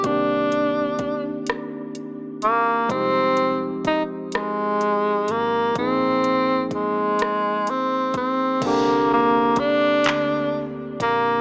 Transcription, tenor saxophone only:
\new Staff \with { instrumentName = "Tenor saxophone" } { \time 6/8 \key c \minor \tempo 4. = 42 d'4. r4 bes8 | c'4 ees'8 aes4 bes8 | c'4 aes4 c'8 c'8 | bes8 bes8 d'4 r8 bes8 | }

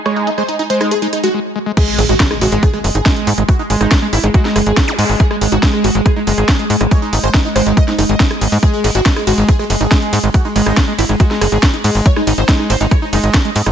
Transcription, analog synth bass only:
\new Staff \with { instrumentName = "Analog synth bass" } { \clef bass \time 4/4 \tempo 4 = 140 r1 | r8 gis,,16 gis,,16 r8 gis,,16 gis,,16 r8 fis,,16 gis,,16 r8 gis,16 gis,,16 | r8 gis,,16 gis,,16 r8 gis,,16 gis,,16 r8 fis,,16 gis,,16 r8 gis,16 gis,,16 | r8 gis,,16 gis,,16 r8 gis,,16 gis,,16 r8 fis,,16 gis,,16 r8 gis,16 gis,,16 |
r8 gis,,16 gis,,16 r8 gis,,16 gis,,16 r8 fis,,16 gis,,16 r8 gis,,16 gis,16 | r8 gis,,16 gis,,16 r8 gis,,16 gis,,16 r8 fis,,16 gis,,16 r8 gis,16 gis,,16 | r8 gis,,16 gis,,16 r8 gis,,16 gis,,16 r8 fis,,16 gis,,16 r8 gis,16 gis,,16 | r8 gis,,16 gis,,16 r8 gis,,16 gis,,16 r8 fis,,16 gis,,16 r8 gis,16 gis,,16 | }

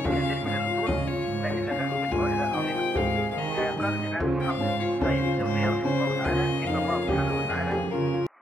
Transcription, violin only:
\new Staff \with { instrumentName = "Violin" } { \time 5/4 \key des \lydian \tempo 4 = 145 f''4 f''4 ees''8 des''4. f''4 | aes''4 g''4 \tuplet 3/2 { f''4~ f''16 f''16 } ees''4 ees''8. r16 | r8 g''16 f''8. des''8 c''4 c''4 c''4 | ees''4 \tuplet 3/2 { f''4~ f''16 f''16 } ees''4 aes'4 bes'4 | }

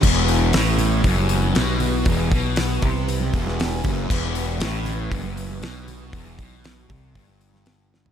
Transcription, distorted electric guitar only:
\new Staff \with { instrumentName = "Distorted electric guitar" } { \clef bass \time 4/4 \key e \minor \tempo 4 = 118 e,4 a,4 fis,4 b,4 | e,8 b,4 c4 e,4 fis,8 | e,4 a,4 fis,4 b,4 | e,8 b,4 c8 g,2 | }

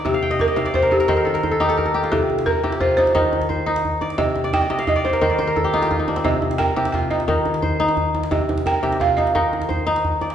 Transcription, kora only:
<<
  \new Staff \with { instrumentName = "Kora" } { \time 12/8 \key c \dorian \tempo 4. = 116 << { r16 f''16 g''16 ees''16 d''16 ees''16 f''16 d''16 c''16 bes'16 a'16 bes'16 c''16 bes'16 a'16 bes'16 c''16 a'16 g'16 a'16 bes'16 a'16 g'16 f'16~ | f'16 r1 r4. r16 | r8. d''16 ees''16 d''16 ees''16 f''16 ees''16 d''16 c''16 bes'16 c''16 d''16 c''16 bes'16 a'16 g'16 f'16 g'16 f'16 ees'16 d'16 c'16~ | c'16 r1 r4. r16 |
r1. | } \\ { d''8 r1 r4. | r4 bes'8 g'8 f'8 ees'8 ees'4 c''4. d''8~ | d''8 r1 r4. | r4 bes'8 g'8 f'8 ees'8 ees'4 c''4. r8 |
r4 bes'8 g'8 f'8 ees'8 ees'4 c''4. d''8 | } >> }
  \new Staff \with { instrumentName = "Kora" } { \clef bass \time 12/8 \key c \dorian c4 r8 c4 r8 ees4 r8 ees'4 r8 | c4 r8 c4 r8 ees4 r8 ees'4 r8 | c4 r8 c4 r8 ees4 r8 ees'4 r8 | c4 r8 c4 r8 ees4 r8 ees'4 r8 |
c4 r8 c4 r8 ees4 r8 ees'4 r8 | }
>>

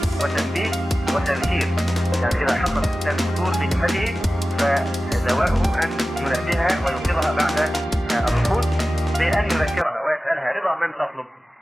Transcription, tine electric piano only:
\new Staff \with { instrumentName = "Tine electric piano" } { \time 4/4 \key f \dorian \tempo 4 = 171 <aes c' ees' g'>4. <aes c' ees' g'>2~ <aes c' ees' g'>8 | <aes c' ees' g'>4. <aes c' ees' g'>2~ <aes c' ees' g'>8 | <aes c' ees' g'>4. <g aes c' ees'>2~ <g aes c' ees'>8 | <aes c' ees' g'>4. <aes c' ees' g'>2~ <aes c' ees' g'>8 |
<bes d' f' g'>4. <d bes f' g'>2~ <d bes f' g'>8 | <bes d' f' g'>4. <bes d' f' g'>2~ <bes d' f' g'>8 | <bes d' f' g'>4. <bes d' f' g'>2~ <bes d' f' g'>8 | }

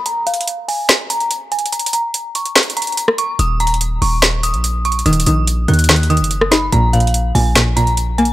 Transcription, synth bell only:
\new Staff \with { instrumentName = "Synth bell" } { \time 4/4 \key ees \minor \tempo 4 = 144 bes''8 f''4 aes''4 bes''4 aes''8 | bes''8 bes''4 des'''8 r8 bes''4 des'''8 | ees'''8 bes''4 des'''4 ees'''4 des'''8 | ees'''8 ees'''4 ges'''4 ees'''4 ces'''8 |
bes''8 f''4 aes''4 bes''4 aes''8 | }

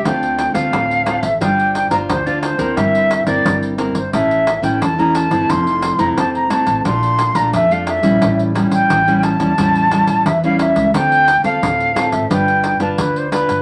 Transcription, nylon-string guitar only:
\new Staff \with { instrumentName = "Nylon-string guitar" } { \time 4/4 \key d \minor \tempo 4 = 88 << { <a c' f'>8. <a c' f'>8. <a c' f'>16 r16 <d' f' c''>8. <d' f' c''>8 <d' f' c''>8 <c' e' bes'>16~ | <c' e' bes'>8. <c' e' bes'>8. <c' e' bes'>16 r16 <a cis' e'>8 r16 <a cis' e'>8 <a cis' e'>8 <a c' e'>16~ | <a c' e'>8. <a c' e'>8. <a c' e'>8 <a d' f'>8. <a d' f'>8 <a d' f'>8 <g cis' e'>16~ | <g cis' e'>8 <g cis' e'>8. <g cis' e'>8 <g cis' e'>16 <g cis' e'>8 <g cis' e'>8 r16 <g cis' e'>8. |
<c' f' a'>8 r16 <c' f' a'>8. <c' f' a'>8 <d' f' b'>8. <d' f' b'>8. <d' f' b'>8 | } \\ { d4 a,4 g4 d4 | g4 g4 a,4 e4 | f4 c4 bes,4 f4 | a,4 e4 a,4 e4 |
d4 a,4 g4 d4 | } >> }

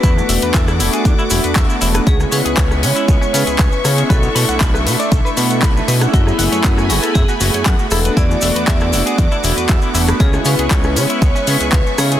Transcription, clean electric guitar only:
\new Staff \with { instrumentName = "Clean electric guitar" } { \time 4/4 \key e \mixolydian \tempo 4 = 118 e'16 e16 e''16 b'16 e''16 e'16 e'16 gis'16 d'16 e'16 e'16 b'16 e''16 e'16 e'16 b'16 | cis'16 cis16 cis''16 gis'16 cis''16 cis'16 cis'16 e'16 b16 cis'16 cis'16 gis'16 cis''16 cis'16 cis'16 gis'16 | b'16 b16 b''16 fis''16 b''16 b'16 b'16 d''16 a'16 b'16 b'16 fis''16 b''16 b'16 b'16 fis''16 | fis'16 fis16 fis''16 cis''16 fis''16 fis'16 fis'16 a'16 e'16 fis'16 fis'16 cis''16 fis''16 fis'16 e'16 b'16 |
e'16 e16 e''16 b'16 e''16 e'16 e'16 gis'16 d'16 e'16 e'16 b'16 e''16 e'16 e'16 b'16 | cis'16 cis16 cis''16 gis'16 cis''16 cis'16 cis'16 e'16 b16 cis'16 cis'16 gis'16 cis''16 cis'16 cis'16 gis'16 | }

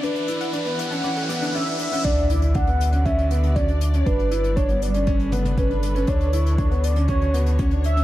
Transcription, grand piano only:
\new Staff \with { instrumentName = "Grand piano" } { \time 4/4 \key d \major \tempo 4 = 119 d'8 e'8 d'16 b8 cis'16 cis'8 b8 cis'16 d'8 cis'16 | d'8 e'8 d'16 b8 cis'16 cis'8 b8 cis'16 d'8 cis'16 | d'8 e'8 d'16 b8 cis'16 cis'8 b8 cis'16 d'8 cis'16 | d'8 e'8 d'16 b8 cis'16 cis'8 b8 cis'16 d'8 cis'16 | }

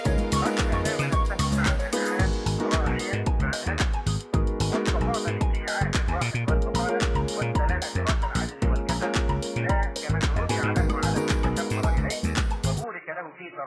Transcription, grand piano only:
\new Staff \with { instrumentName = "Grand piano" } { \time 4/4 \key gis \dorian \tempo 4 = 112 <gis b dis' eis' ais'>8. <gis b dis' eis' ais'>2~ <gis b dis' eis' ais'>8. <gis b dis' eis' b'>8 | <gis dis' ais'>8. <gis b dis' fis' ais'>2.~ <gis b dis' fis' ais'>16 | <gis b dis' fis' ais'>8. <gis b dis' fis' ais'>2~ <gis b dis' fis' ais'>8. r8 | <gis ais cis' eis' ais'>8. <gis ais cis' eis' ais'>2.~ <gis ais cis' eis' ais'>16 |
<gis ais cis' eis' ais'>8. <gis ais cis' eis' ais'>2~ <gis ais cis' eis' ais'>8. <gis b dis' fis' b'>8 | <gis b dis' fis' ais'>8. <gis b dis' fis' ais'>2.~ <gis b dis' fis' ais'>16 | }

